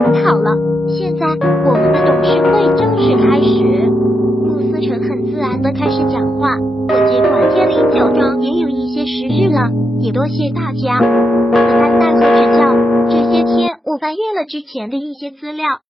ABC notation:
X:1
M:4/4
L:1/16
Q:"Swing 16ths" 1/4=88
K:Bbphr
V:1 name="Tine electric piano"
B8 [Fd]2 [Ge] [Fd]2 [DB] [DB]2 | [^C=A] [=B,=G] [=A,^F]12 z2 | z2 [=CA]6 [=Ge]2 [F=d] [E=c]2 [=DB] [_CA]2- | [CA]2 z12 z2 |
[B,FAd]2 z [B,FAd]3 z [B,FAd]4- [B,FAd] z4 |]
V:2 name="Tine electric piano" clef=bass
[E,G,D]2 z6 [E,G,D]2 z6 | [=A,,=G,]16 | [A,,=G,=C]2 z12 z2 | z6 [B,,A,=D]6 z4 |
z16 |]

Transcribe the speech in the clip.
好了，现在我们的董事会正式开始。穆思成很自然的开始讲话。我接管天灵酒庄也有一些时日了，也多谢大家的担待和指教。这些天我翻阅了之前的一些资料，